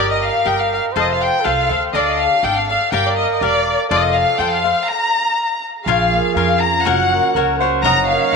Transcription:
Already playing: G1 A3 C4 F4 G4 A#4 D#5 G5
0.11 D#5
0.22 F5
0.45 G1 G4 A#4 D#5 G5
0.60 F5
0.74 F5
0.92 F1 F4 A4 C5
0.96 D#5 F5
1.12 F5
1.22 G5
1.41 F4 A4
1.45 C2 C5 F5
1.69 D2 A4 C5 F5
1.92 D2 D4 A4 D5 D#5 F5
2.07 D#5
2.20 F5
2.43 G#1 D4 A4 D5 F5 G5
2.56 F5
2.68 A4 D5 F5
2.90 G1 G4 A#4 D5 F5 G5
3.07 D5
3.16 D#5
3.32 D#5
3.41 E1 G4 A#4 D5 F5
3.89 F1 F4 A4 C5 D5 F5
4.00 D#5
4.14 F5
4.38 F2 F4 A4 C5 F5 G5
4.52 F5
4.64 A4 C5 F5
4.88 A#5
5.84 A#1 F3 F4 G#4 A#4 F5
5.89 C#5 F5
6.11 A#3
6.35 F2 C#4 F4 A#4 C#5 F5
6.59 F4 A#5
6.84 F#1 F#3 F#4 A#4 C#5 F#5
7.09 A#3
7.32 C#2 C#4 A#4
7.36 F#4 C#5 F#5
7.58 F#4 C5 C#5 F#5
7.63 A#4
7.82 F#1 F#3 D#4 A#4 C#5 D#5 F#5 A#5
8.07 A#3 F5
8.32 D#4 F#5

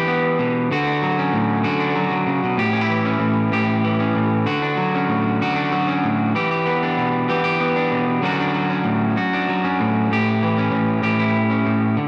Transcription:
Already playing: E3 D4 G4
0.08 B3
0.25 muted clean electric guitar stroke
0.39 B2
0.71 D3 F#4
0.87 D4
1.02 F#3
1.19 C#4
1.33 A2
1.64 D3 F#4
1.80 D4
1.96 F#3
2.11 D3
2.27 C#3
2.43 B2
2.57 A2 G4
2.73 C#4
2.81 E4
2.89 E3
3.05 C#4
3.19 A2
3.52 A2 G4
3.85 E3
4.00 C#4
4.16 A2
4.46 D3 F#4
4.62 D4
4.77 F#3
4.95 C#4
5.08 A2
5.41 D3 F#4
5.56 D4
5.72 F#3
5.88 C#4
6.04 A2
6.35 E3 G4
6.51 G4
6.66 B3
6.83 D4
6.97 B2
7.29 E3 G4
7.44 G4
7.60 B3
7.76 D4
7.92 B2
8.22 D3 F#3 C#4 D4 F#4
8.40 D4
8.54 F#3
8.70 C#4
8.84 A2
9.16 F#4, muted clean electric guitar stroke
9.33 D4
9.49 F#3
9.65 C#4
9.80 A2
10.11 A2 G4
10.43 E3
10.58 C#4
10.72 A2
11.02 A2 G4
11.19 E4
11.50 C#4
11.66 A2
11.97 D3

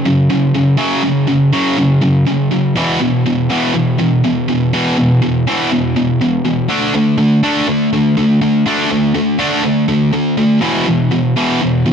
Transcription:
0.05 F#2 C#3
0.30 F#2 C#3
0.55 F#2 C#3
0.78 F#2 C#3 F#3
1.03 F#2 C#3
1.28 F#2 C#3
1.53 F#2 C#3 F#3
1.78 F#2 C#3
2.02 F#2 C#3
2.27 F#2 C#3
2.51 F#2 C#3
2.76 E2 B2 E3
3.00 E2 B2
3.26 E2 B2
3.49 E2 B2 E3
3.74 E2 B2
3.98 E2 B2
4.24 E2 B2
4.48 E2 B2
4.73 E2 B2 E3
4.97 E2 B2
5.22 E2 B2
5.47 E2 B2 E3
5.71 E2 B2
5.96 E2 B2
6.21 E2 B2
6.45 E2 B2
6.68 D3 A3 D4
6.94 D3 A3
7.18 D3 A3
7.43 D3 A3 D4
7.68 D3 A3
7.93 D3 A3
8.17 D3 A3
8.41 D3 A3
8.66 D3 A3 D4
8.90 D3 A3
9.15 D3 A3
9.39 D3 A3 D4
9.62 D3 A3
9.88 D3 A3
10.13 D3 A3
10.37 D3 A3
10.61 E2 B2 E3
10.87 E2 B2
11.11 E2 B2
11.36 E2 B2 E3
11.62 E2 B2
11.86 E2 B2

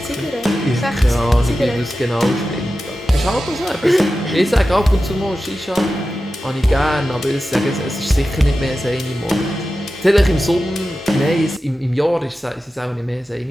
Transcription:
0.14 ride
0.43 snare, ride
1.02 kick, ride
1.32 kick, ride
1.90 ride
2.21 snare, ride
2.79 ride
3.09 kick, crash
3.67 ride
3.98 snare, ride
4.56 kick, ride
4.86 kick, ride
5.45 ride
5.75 snare, ride
6.34 ride
6.64 kick, ride
7.22 ride
7.53 snare, ride
8.11 kick, ride
8.41 kick, ride
9.00 ride
9.29 snare, ride
9.88 ride
10.18 kick, ride
10.76 ride
11.06 snare, ride

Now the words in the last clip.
Zigaretten. Ich habe 60 keine Ahnung, wie es genau stimmt. Aber das ist halt auch so. etwas. Ich sage ab und zu mal Shisha habe ich gerne, aber ich sage, es, ist sicher nicht mehr als einen im Monat. Vielleicht im Sommer, nein, im, im Jahr ist es, ist auch nicht mehr als einen